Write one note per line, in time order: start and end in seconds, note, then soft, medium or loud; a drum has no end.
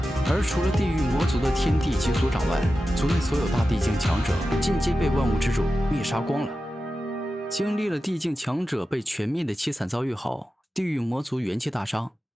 0.00 0.11 C2 loud
0.00 4.48 C3 medium
0.00 0.36 C3 medium
0.00 0.70 D#3 medium
0.00 4.48 F3 medium
0.00 0.36 C4 medium
0.00 0.70 D#4 medium
0.00 0.12 G4 medium
0.00 0.36 G4 medium
0.00 0.36 D#5 medium
0.00 open hi-hat loud
0.00 shaker medium
0.16 0.23 C2 medium
0.16 0.23 C4 medium
0.16 shaker soft
0.27 0.35 C4 medium
0.27 kick loud
0.27 clap loud
0.27 shaker soft
0.39 0.47 C2 medium
0.39 0.48 C3 medium
0.39 0.48 C4 medium
0.39 0.47 D#4 medium
0.39 0.48 G4 medium
0.39 0.48 D#5 loud
0.50 0.59 C2 loud
0.50 0.95 F3 medium
0.50 0.59 C4 medium
0.50 0.95 C4 medium
0.50 0.95 G#4 medium
0.50 0.95 D#5 loud
0.50 open hi-hat loud
0.50 shaker medium
0.63 0.70 C2 medium
0.63 0.70 C4 medium
0.63 shaker soft
0.74 4.48 G#3 medium
0.74 4.48 F4 medium
0.74 0.83 G#4 loud
0.74 1.36 G#4 loud
0.74 finger snap medium
0.74 kick loud
0.74 shaker soft
0.86 0.94 F1 medium
0.86 0.94 C4 medium
0.98 1.06 F1 loud
0.98 1.31 F3 medium
0.98 1.06 C4 medium
0.98 1.31 C4 medium
0.98 1.31 G#4 medium
0.98 1.31 F5 medium
0.98 open hi-hat loud
0.98 shaker medium
1.10 1.17 F1 medium
1.10 1.18 C4 medium
1.10 shaker soft
1.21 1.30 G4 medium
1.21 finger snap medium
1.21 kick loud
1.21 clap loud
1.21 shaker soft
1.34 1.41 F1 medium
1.34 1.66 F3 medium
1.34 1.41 C4 medium
1.34 1.66 C4 medium
1.34 1.66 G#4 medium
1.34 1.66 F5 medium
1.45 1.53 F1 loud
1.45 1.53 C4 medium
1.45 1.88 G4 medium
1.45 open hi-hat loud
1.45 shaker medium
1.57 1.65 F1 medium
1.57 1.65 C4 medium
1.57 shaker soft
1.68 1.90 F3 medium
1.68 1.90 C4 medium
1.68 1.90 G#4 medium
1.68 1.77 A#4 loud
1.68 1.90 G5 loud
1.68 kick loud
1.68 shaker soft
1.81 1.88 F1 medium
1.81 1.89 C4 medium
1.81 finger snap medium
1.92 2.00 F1 loud
1.92 2.25 F3 medium
1.92 2.01 C4 medium
1.92 2.25 C4 medium
1.92 2.25 G#4 medium
1.92 2.25 F5 medium
1.92 open hi-hat loud
1.92 shaker medium
2.04 2.12 F1 medium
2.04 2.12 A#4 loud
2.04 shaker soft
2.16 2.24 C4 medium
2.16 kick loud
2.16 clap loud
2.16 shaker soft
2.28 2.35 F1 medium
2.28 2.37 F3 medium
2.28 2.36 C4 medium
2.28 2.37 C4 medium
2.28 2.37 G#4 medium
2.28 2.37 F5 loud
2.39 2.47 F1 loud
2.39 2.84 F3 medium
2.39 2.84 C4 medium
2.39 2.84 G#4 medium
2.39 2.48 A#4 medium
2.39 2.84 D#5 loud
2.39 open hi-hat loud
2.39 shaker medium
2.52 2.59 F1 loud
2.52 2.59 C4 medium
2.52 shaker soft
2.63 2.71 C4 medium
2.63 finger snap medium
2.63 kick loud
2.63 shaker soft
2.75 2.83 F1 medium
2.75 2.83 G#4 loud
2.87 2.95 F1 loud
2.87 3.20 F3 medium
2.87 2.95 C4 medium
2.87 3.20 C4 medium
2.87 3.20 G#4 medium
2.87 3.20 F5 medium
2.87 open hi-hat loud
2.87 shaker medium
2.99 3.06 F1 medium
2.99 3.07 C4 medium
2.99 shaker soft
3.10 3.19 G#4 loud
3.10 finger snap medium
3.10 kick loud
3.10 clap loud
3.10 shaker soft
3.23 3.30 F1 medium
3.23 3.55 F3 medium
3.23 3.30 C4 medium
3.23 3.55 C4 medium
3.23 3.55 G#4 medium
3.23 3.55 F5 medium
3.34 3.42 F1 loud
3.34 3.42 C4 medium
3.34 open hi-hat loud
3.34 shaker medium
3.46 3.54 F1 medium
3.46 3.54 G#4 loud
3.46 shaker soft
3.57 3.79 F3 medium
3.57 3.66 C4 medium
3.57 3.79 C4 medium
3.57 3.79 G#4 medium
3.57 3.79 G5 medium
3.57 kick loud
3.57 clap medium
3.57 shaker soft
3.70 3.77 G1 medium
3.70 3.78 C4 medium
3.81 3.89 F2 loud
3.81 4.14 F3 medium
3.81 4.14 C4 medium
3.81 3.90 G4 loud
3.81 4.14 G#4 medium
3.81 4.14 F5 medium
3.81 open hi-hat loud
3.81 shaker medium
3.94 4.01 F1 medium
3.94 4.01 C4 medium
3.94 shaker soft
4.04 4.13 C4 medium
4.04 kick loud
4.04 clap loud
4.04 shaker soft
4.17 4.24 F1 medium
4.17 4.26 F3 medium
4.17 4.26 C4 medium
4.17 4.25 D#4 medium
4.17 4.26 G#4 medium
4.17 4.26 F5 medium
4.28 4.36 F2 loud
4.28 4.73 D#3 medium
4.28 4.51 A#3 medium
4.28 4.37 C4 medium
4.28 4.51 G4 medium
4.28 4.73 C5 loud
4.28 open hi-hat loud
4.28 shaker medium
4.41 4.48 F1 loud
4.41 4.48 C4 medium
4.41 shaker soft
4.52 5.90 D#1 loud
4.52 7.77 D#3 medium
4.52 7.76 G3 medium
4.52 7.76 A#3 medium
4.52 7.77 A#3 medium
4.52 7.76 D#4 medium
4.52 7.76 G4 medium
4.52 7.76 D#5 medium
4.52 snare loud
4.52 clap medium
4.52 floor tom loud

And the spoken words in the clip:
而除了地狱魔族的天地级族长外，族内所有大地境强者尽皆被万物之主灭杀光了。经历了地境强者被全灭的凄惨遭遇后，地狱魔族元气大伤。